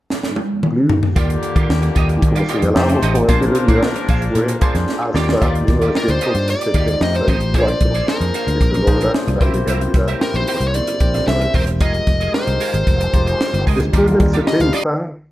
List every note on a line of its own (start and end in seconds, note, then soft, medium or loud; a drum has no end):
0.10 snare medium
0.23 snare medium
0.36 high tom medium
0.63 mid tom medium
0.89 floor tom loud
1.03 floor tom medium
1.16 1.35 D#2 loud
1.16 2.47 D3 medium
1.16 1.89 D#3 medium
1.16 1.89 A#3 medium
1.16 2.47 A#3 medium
1.16 1.30 F4 medium
1.16 1.89 F4 medium
1.16 2.47 G4 medium
1.16 1.89 G4 medium
1.16 1.29 G4 medium
1.16 1.90 D5 medium
1.16 1.28 D5 medium
1.16 kick loud
1.16 closed hi-hat medium
1.29 muted clean electric guitar stroke soft
1.29 closed hi-hat soft
1.43 muted clean electric guitar stroke soft
1.43 closed hi-hat medium
1.56 1.65 D#3 medium
1.56 1.68 F4 medium
1.56 1.67 G4 medium
1.56 1.67 D5 medium
1.56 kick medium
1.56 closed hi-hat soft
1.69 1.88 D#2 medium
1.69 muted clean electric guitar stroke soft
1.69 snare loud
1.82 muted clean electric guitar stroke medium
1.82 closed hi-hat soft
1.95 2.15 D#2 medium
1.95 2.10 F4 medium
1.95 2.08 G4 medium
1.95 2.08 D#5 loud
1.95 kick medium
1.95 closed hi-hat medium
2.09 muted clean electric guitar stroke soft
2.09 closed hi-hat soft
2.22 2.41 D#3 loud
2.22 muted clean electric guitar stroke soft
2.22 kick medium
2.22 closed hi-hat medium
2.35 2.47 F4 medium
2.35 2.47 G4 medium
2.35 2.47 D5 medium
2.35 closed hi-hat medium
2.48 2.76 A#3 medium
2.48 2.74 D#4 medium
2.48 2.63 F4 medium
2.48 2.75 F4 medium
2.48 2.62 G4 medium
2.48 2.75 G4 medium
2.48 2.61 D5 medium
2.48 2.76 D#5 medium
2.48 closed hi-hat medium
2.62 2.72 F2 medium
2.62 muted clean electric guitar stroke soft
2.62 closed hi-hat medium
2.75 2.95 F2 medium
2.75 3.18 A3 medium
2.75 3.02 A3 medium
2.75 3.18 D#4 medium
2.75 3.18 F4 medium
2.75 3.02 G4 medium
2.75 3.18 G4 medium
2.75 3.02 C5 medium
2.75 3.19 C5 loud
2.75 snare loud
2.89 muted clean electric guitar stroke soft
2.89 closed hi-hat medium
3.02 3.21 A1 medium
3.02 3.16 G4 medium
3.02 3.15 A4 medium
3.02 3.14 D#5 medium
3.02 closed hi-hat medium
3.15 muted clean electric guitar stroke soft
3.15 closed hi-hat medium
3.28 3.48 A#1 medium
3.28 4.85 F3 medium
3.28 4.01 A#3 medium
3.28 4.02 D4 medium
3.28 4.86 D4 medium
3.28 4.02 F4 medium
3.28 3.43 G#4 medium
3.28 4.02 G#4 medium
3.28 4.86 A#4 medium
3.28 3.42 C5 medium
3.28 4.02 C5 medium
3.28 3.41 D5 medium
3.28 kick medium
3.28 closed hi-hat loud
3.42 muted clean electric guitar stroke soft
3.42 closed hi-hat soft
3.55 muted clean electric guitar stroke soft
3.55 closed hi-hat medium
3.68 3.78 A#2 medium
3.68 3.80 G#4 soft
3.68 3.80 C5 medium
3.68 3.80 D5 medium
3.68 kick medium
3.68 closed hi-hat medium
3.82 muted clean electric guitar stroke soft
3.82 snare loud
3.95 muted clean electric guitar stroke soft
3.95 closed hi-hat medium
4.09 4.28 A#1 medium
4.09 4.23 G#4 medium
4.09 4.22 C5 medium
4.09 4.22 F5 loud
4.09 kick medium
4.09 closed hi-hat medium
4.22 muted clean electric guitar stroke soft
4.22 closed hi-hat soft
4.35 4.54 A#2 loud
4.35 muted clean electric guitar stroke soft
4.35 closed hi-hat medium
4.48 muted clean electric guitar stroke soft
4.48 closed hi-hat medium
4.61 5.13 A#3 medium
4.61 5.15 D4 medium
4.61 5.13 F4 medium
4.61 5.15 G#4 medium
4.61 4.76 G#4 medium
4.61 5.15 C5 medium
4.61 4.75 C5 medium
4.61 4.74 D5 medium
4.61 kick medium
4.61 closed hi-hat medium
4.75 4.84 F2 medium
4.75 muted clean electric guitar stroke soft
4.75 snare soft
4.75 closed hi-hat soft
4.89 snare medium
5.02 muted clean electric guitar stroke soft
5.14 5.33 D#2 medium
5.14 5.36 A#3 medium
5.14 5.36 D#4 medium
5.14 5.36 F4 medium
5.14 5.29 F4 medium
5.14 5.36 G4 medium
5.14 5.28 G4 medium
5.14 5.36 D5 loud
5.14 5.28 D5 medium
5.14 snare medium
5.29 muted clean electric guitar stroke soft
5.29 snare medium
5.41 5.61 D#2 medium
5.41 5.78 A#3 medium
5.41 5.78 D#4 medium
5.41 5.56 F4 medium
5.41 5.78 F4 medium
5.41 5.78 G4 medium
5.41 5.55 G4 medium
5.41 5.78 D5 medium
5.41 5.54 D5 loud
5.41 kick medium
5.41 closed hi-hat medium
5.55 muted clean electric guitar stroke soft
5.55 closed hi-hat soft
5.68 5.87 D#2 medium
5.68 muted clean electric guitar stroke soft
5.68 kick medium
5.68 snare soft
5.68 closed hi-hat medium
5.81 5.93 F4 soft
5.81 5.93 G4 medium
5.81 5.93 D5 medium
5.81 closed hi-hat soft
5.95 6.50 A#3 medium
5.95 6.50 D#4 medium
5.95 6.50 F4 medium
5.95 6.50 G4 medium
5.95 6.10 A#4 medium
5.95 6.02 C#5 medium
5.95 muted clean electric guitar stroke soft
5.95 snare medium
6.02 6.53 D5 medium
6.08 6.18 D2 medium
6.08 6.21 C5 medium
6.08 muted clean electric guitar stroke soft
6.08 closed hi-hat medium
6.21 6.35 F4 medium
6.21 6.34 G4 medium
6.21 6.47 C5 medium
6.21 6.34 D#5 medium
6.21 closed hi-hat medium
6.35 6.53 G2 medium
6.35 muted clean electric guitar stroke soft
6.35 closed hi-hat soft
6.48 6.99 D5 medium
6.48 muted clean electric guitar stroke soft
6.48 closed hi-hat medium
6.61 muted clean electric guitar stroke soft
6.61 closed hi-hat medium
6.74 6.93 D#2 medium
6.74 7.01 A#3 medium
6.74 7.00 D#4 medium
6.74 6.89 F4 medium
6.74 7.00 F4 medium
6.74 7.00 G4 medium
6.74 6.88 G4 medium
6.74 6.87 D5 medium
6.74 7.01 D#5 medium
6.74 kick medium
6.74 closed hi-hat medium
6.88 muted clean electric guitar stroke soft
6.88 closed hi-hat soft
7.01 7.20 F2 medium
7.01 7.43 A3 medium
7.01 7.44 D#4 medium
7.01 7.44 F4 medium
7.01 7.44 G4 medium
7.01 7.44 C5 medium
7.01 7.16 D#5 medium
7.01 snare medium
7.15 7.28 C5 medium
7.15 muted clean electric guitar stroke soft
7.15 closed hi-hat soft
7.28 7.54 A1 medium
7.28 7.42 G4 medium
7.28 7.41 A4 medium
7.28 7.53 C5 medium
7.28 7.40 D#5 medium
7.28 kick medium
7.28 closed hi-hat medium
7.40 muted clean electric guitar stroke soft
7.40 closed hi-hat soft
7.54 7.73 A#1 medium
7.54 7.91 A#3 medium
7.54 7.91 D4 medium
7.54 7.91 F4 medium
7.54 7.69 G#4 medium
7.54 7.91 G#4 medium
7.54 7.91 C5 medium
7.54 7.68 C5 medium
7.54 8.10 D5 loud
7.54 7.67 D5 medium
7.54 kick medium
7.54 closed hi-hat medium
7.68 muted clean electric guitar stroke soft
7.68 closed hi-hat soft
7.81 8.00 A#1 medium
7.81 muted clean electric guitar stroke soft
7.81 kick medium
7.81 closed hi-hat medium
7.94 8.06 G#4 medium
7.94 8.06 C5 medium
7.94 8.05 D5 medium
7.94 closed hi-hat soft
8.07 8.62 A#3 medium
8.07 8.62 D4 medium
8.07 8.62 F4 medium
8.07 8.63 G#4 medium
8.07 9.10 A#4 medium
8.07 8.63 C5 medium
8.07 muted clean electric guitar stroke soft
8.07 snare medium
8.21 8.30 F2 medium
8.21 muted clean electric guitar stroke soft
8.21 closed hi-hat soft
8.34 8.48 G#4 medium
8.34 8.47 C5 medium
8.34 8.47 F5 medium
8.34 closed hi-hat medium
8.47 8.57 D2 medium
8.47 muted clean electric guitar stroke soft
8.47 closed hi-hat soft
8.61 8.80 A#1 loud
8.61 muted clean electric guitar stroke soft
8.61 kick medium
8.61 closed hi-hat medium
8.74 muted clean electric guitar stroke soft
8.74 closed hi-hat soft
8.87 9.06 A#1 medium
8.87 9.39 A#3 medium
8.87 9.41 D4 medium
8.87 9.41 F4 medium
8.87 9.41 G#4 medium
8.87 9.40 C5 medium
8.87 kick medium
8.87 closed hi-hat medium
9.01 muted clean electric guitar stroke soft
9.01 closed hi-hat soft
9.14 snare loud
9.28 9.37 C2 medium
9.28 muted clean electric guitar stroke soft
9.28 closed hi-hat soft
9.40 9.50 C2 medium
9.40 10.04 A#3 medium
9.40 10.04 C4 medium
9.40 10.05 E4 medium
9.40 10.05 G4 medium
9.40 9.55 G4 medium
9.40 9.54 A#4 medium
9.40 10.05 C5 loud
9.40 9.53 E5 medium
9.40 kick medium
9.40 closed hi-hat medium
9.54 9.63 B1 medium
9.54 muted clean electric guitar stroke soft
9.54 closed hi-hat medium
9.67 9.86 C2 medium
9.67 9.82 G4 medium
9.67 9.80 A#4 medium
9.67 9.80 E5 medium
9.67 closed hi-hat medium
9.81 muted clean electric guitar stroke soft
9.81 closed hi-hat soft
9.94 10.13 C2 medium
9.94 muted clean electric guitar stroke soft
9.94 kick medium
9.94 snare soft
9.94 closed hi-hat medium
10.08 10.19 G4 medium
10.08 10.19 A#4 medium
10.08 10.19 E5 medium
10.08 closed hi-hat soft
10.20 10.75 A#3 medium
10.20 10.75 C4 medium
10.20 10.27 D#4 soft
10.20 10.76 G4 medium
10.20 10.36 A#4 medium
10.20 10.76 C5 medium
10.20 muted clean electric guitar stroke soft
10.20 snare loud
10.27 10.79 E4 medium
10.34 10.43 A#1 medium
10.34 10.48 C5 medium
10.34 muted clean electric guitar stroke soft
10.34 closed hi-hat medium
10.47 10.61 G4 medium
10.47 10.61 A#4 medium
10.47 10.66 C5 medium
10.47 10.61 G5 loud
10.47 open hi-hat medium
10.60 10.79 C2 medium
10.60 muted clean electric guitar stroke soft
10.60 closed hi-hat soft
10.68 10.74 C#5 medium
10.74 11.24 D5 medium
10.74 muted clean electric guitar stroke soft
10.74 closed hi-hat medium
10.87 muted clean electric guitar stroke soft
10.87 closed hi-hat medium
11.00 11.19 A#1 medium
11.00 11.55 A#3 medium
11.00 11.55 C4 medium
11.00 11.07 D4 soft
11.00 11.55 G4 medium
11.00 11.56 C5 medium
11.00 kick medium
11.00 closed hi-hat medium
11.07 11.59 E4 medium
11.14 muted clean electric guitar stroke soft
11.14 snare soft
11.14 closed hi-hat soft
11.27 11.46 C2 medium
11.27 11.52 E5 medium
11.27 snare loud
11.41 muted clean electric guitar stroke soft
11.41 closed hi-hat soft
11.54 11.81 E1 medium
11.54 11.68 G4 medium
11.54 11.67 A#4 medium
11.54 11.62 C5 medium
11.54 11.66 E5 medium
11.54 kick medium
11.54 open hi-hat medium
11.67 muted clean electric guitar stroke soft
11.67 closed hi-hat medium
11.80 11.99 F1 medium
11.80 12.17 G#3 medium
11.80 12.17 D#4 medium
11.80 12.17 F4 medium
11.80 12.17 G4 medium
11.80 11.95 G#4 medium
11.80 12.17 A#4 medium
11.80 11.93 A#4 medium
11.80 12.30 D#5 loud
11.80 11.93 D#5 medium
11.80 kick medium
11.80 closed hi-hat medium
11.94 muted clean electric guitar stroke soft
11.94 closed hi-hat soft
12.07 12.26 F1 medium
12.07 muted clean electric guitar stroke soft
12.07 kick medium
12.07 snare soft
12.07 closed hi-hat medium
12.20 12.32 G#4 soft
12.20 12.32 A#4 soft
12.20 12.31 D#5 medium
12.20 closed hi-hat soft
12.33 12.88 G#3 medium
12.33 12.88 D#4 medium
12.33 12.88 F4 medium
12.33 12.89 G4 medium
12.33 12.89 A#4 medium
12.33 13.63 C5 medium
12.33 muted clean electric guitar stroke soft
12.33 snare medium
12.47 12.57 C2 medium
12.47 muted clean electric guitar stroke soft
12.47 closed hi-hat medium
12.60 12.74 G#4 medium
12.60 12.73 A#4 medium
12.60 12.73 F5 medium
12.60 open hi-hat medium
12.73 12.83 G#1 medium
12.73 muted clean electric guitar stroke soft
12.73 closed hi-hat soft
12.87 13.06 F1 medium
12.87 muted clean electric guitar stroke soft
12.87 kick medium
12.87 closed hi-hat medium
13.00 muted clean electric guitar stroke soft
13.00 closed hi-hat medium
13.13 13.32 F1 medium
13.13 13.68 G#3 medium
13.13 13.68 D#4 medium
13.13 13.68 F4 medium
13.13 13.68 G4 medium
13.13 13.69 C5 medium
13.13 kick medium
13.13 closed hi-hat medium
13.27 muted clean electric guitar stroke soft
13.27 closed hi-hat soft
13.41 snare loud
13.53 13.63 G1 medium
13.53 muted clean electric guitar stroke soft
13.53 closed hi-hat soft
13.67 13.77 C#2 medium
13.67 13.81 G#4 medium
13.67 13.79 A#4 medium
13.67 13.79 D#5 medium
13.67 kick medium
13.67 open hi-hat medium
13.80 13.90 D2 medium
13.80 muted clean electric guitar stroke soft
13.80 closed hi-hat medium
13.92 14.12 D#2 medium
13.92 14.29 G3 medium
13.92 14.30 D4 medium
13.92 14.30 D#4 medium
13.92 14.07 F4 medium
13.92 14.30 F4 medium
13.92 14.06 G4 medium
13.92 14.30 A#4 medium
13.92 14.05 D5 medium
13.92 kick medium
13.92 closed hi-hat medium
14.07 muted clean electric guitar stroke soft
14.07 closed hi-hat soft
14.20 14.39 D#2 medium
14.20 muted clean electric guitar stroke soft
14.20 kick medium
14.20 closed hi-hat medium
14.34 14.45 F4 medium
14.34 14.45 G4 medium
14.34 14.44 D5 medium
14.34 closed hi-hat soft
14.46 14.84 G3 medium
14.46 14.84 D4 medium
14.46 14.84 D#4 medium
14.46 14.84 F4 medium
14.46 14.84 G4 medium
14.46 14.61 D#5 medium
14.46 muted clean electric guitar stroke soft
14.46 snare loud
14.60 14.69 D2 medium
14.60 14.74 F5 medium
14.60 muted clean electric guitar stroke soft
14.60 closed hi-hat medium
14.73 14.84 F4 medium
14.73 14.84 G4 medium
14.73 14.84 D5 medium
14.73 14.84 D#5 medium
14.73 open hi-hat medium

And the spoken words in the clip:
incumplidos y como señalábamos con anterioridad, fue hasta 1974 que se logra la legalidad del partido, una vez más. Después del 70,